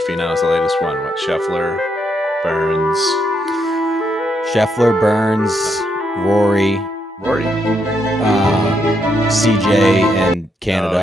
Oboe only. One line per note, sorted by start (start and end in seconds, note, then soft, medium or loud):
0.00 0.27 B4 medium
0.27 0.85 G4 medium
0.83 1.39 A4 medium
1.39 2.52 B4 medium
2.51 3.63 D4 medium
3.64 4.80 E4 medium
4.78 5.21 F4 medium
5.38 6.02 D4 medium
6.00 7.04 E4 medium
7.25 7.34 E5 medium
7.45 7.54 E5 soft
7.65 7.74 E5 soft
7.85 7.94 E5 soft
8.05 8.14 E5 soft
8.24 8.33 E5 soft
8.45 8.53 E5 soft
8.64 8.73 E5 medium
8.84 8.92 E5 medium
9.03 9.12 E5 medium
9.23 9.32 E5 soft
9.42 9.51 E5 soft
9.63 9.72 E5 medium
9.81 9.90 E5 medium
10.02 10.10 E5 medium
10.21 10.30 E5 medium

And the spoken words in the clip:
Finau is the latest one. What Scheffler, Burns, Scheffler, Burns, Rory, Rory, um, CJ, and Cantlay.